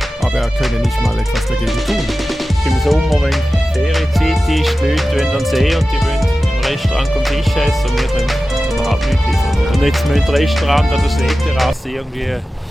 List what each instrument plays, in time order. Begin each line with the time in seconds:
0.02 violin section D5, clap, closed hi-hat
0.22 808-style bass G1, violin section E5, kick, closed hi-hat
0.43 violin section D5, closed hi-hat
0.64 clap, closed hi-hat
0.85 808-style bass G1, violin section A4, kick, closed hi-hat
1.05 808-style bass G1, kick, closed hi-hat
1.12 closed hi-hat
1.19 closed hi-hat
1.26 violin section A#4, closed hi-hat
1.36 clap
1.47 violin section C5, closed hi-hat
1.67 violin section D5, snare, closed hi-hat
1.74 snare, closed hi-hat
1.81 closed hi-hat
1.88 violin section E5, snare, closed hi-hat
1.98 snare
2.09 violin section D5, snare, closed hi-hat
2.19 snare, closed hi-hat
2.29 snare, closed hi-hat
2.40 snare
2.50 808-style bass D2, violin section A4, kick, closed hi-hat, crash
2.71 808-style bass D2, soft synth lead G5, kick, open hi-hat
2.91 808-style bass C2, violin section A#4, kick, closed hi-hat
3.12 808-style bass D2, violin section C5, kick, closed hi-hat
3.33 violin section D5, clap, closed hi-hat
3.53 808-style bass D2, violin section E5, kick
3.74 violin section D5, closed hi-hat
3.95 clap, closed hi-hat
4.16 808-style bass D2, violin section A4, soft synth lead F5, kick, closed hi-hat
4.36 808-style bass D2, kick, open hi-hat
4.57 violin section A#4, closed hi-hat
4.67 clap
4.77 violin section C5, closed hi-hat
4.98 soft synth lead C5, violin section D5, clap, closed hi-hat
5.19 violin section E5, closed hi-hat
5.29 808-style bass A2
5.40 violin section D5, closed hi-hat
5.45 808-style bass D2, closed hi-hat
5.50 closed hi-hat
5.55 closed hi-hat
5.60 808-style bass D2, kick
5.71 clap
5.81 808-style bass G1, violin section A4, kick, closed hi-hat
6.02 808-style bass G1, soft synth lead E5, kick, open hi-hat
6.22 808-style bass D2, violin section A#4, kick, closed hi-hat
6.43 808-style bass G1, violin section C5, kick, closed hi-hat
6.64 violin section D5, clap, closed hi-hat
6.84 808-style bass G1, violin section E5, kick
7.05 violin section D5, closed hi-hat
7.26 clap, closed hi-hat
7.47 808-style bass G1, violin section A4, soft synth lead D5, kick, closed hi-hat
7.67 808-style bass G1, kick, open hi-hat
7.88 violin section A#4, closed hi-hat
7.98 clap
8.09 violin section C5, closed hi-hat
8.19 closed hi-hat
8.29 violin section D5, clap, closed hi-hat
8.50 soft synth lead C5, violin section E5, closed hi-hat
8.57 closed hi-hat
8.64 closed hi-hat
8.71 soft synth lead A#4, violin section D5, closed hi-hat
8.78 closed hi-hat
8.84 closed hi-hat
8.91 808-style bass G1, soft synth lead D5, kick
9.02 clap
9.12 808-style bass D2, ambient pad D3 A3 C4 F4, violin section A4, kick, closed hi-hat
9.33 808-style bass D2, soft synth lead G5, kick, open hi-hat
9.53 808-style bass C2, violin section A#4, kick, closed hi-hat
9.74 808-style bass D2, violin section C5, kick, closed hi-hat
9.95 violin section D5, clap, closed hi-hat
10.15 808-style bass D2, violin section E5, kick
10.36 violin section D5, closed hi-hat
10.57 clap, closed hi-hat
10.78 808-style bass D2, violin section A4, soft synth lead F5, kick, closed hi-hat
10.98 808-style bass D2, kick, open hi-hat
11.19 violin section A#4, closed hi-hat
11.29 clap
11.39 violin section C5, closed hi-hat
11.60 soft synth lead C5, violin section D5, clap, closed hi-hat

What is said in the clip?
aber er könne nicht mal etwas dagegen tun. Im Sommer, wenn Ferienzeit ist, die Leute wollen an See und die wollen im Restaurant Fisch essen und wir können überhaupt nichts liefern. Oder? Und jetzt müssen Restaurant an der Seeterrasse irgendwie